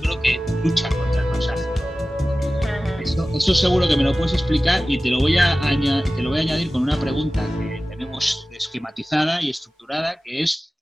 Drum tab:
CC |----------------|----------------|--x-------------|
HH |x-xxxxxxxxxxx-o-|x-xxxxxxxxxxx-o-|----------------|
SD |-r--r-------rr--|----r-------r---|o---------------|
BD |o---o---o---o---|o---o---o---o---|o-o-------------|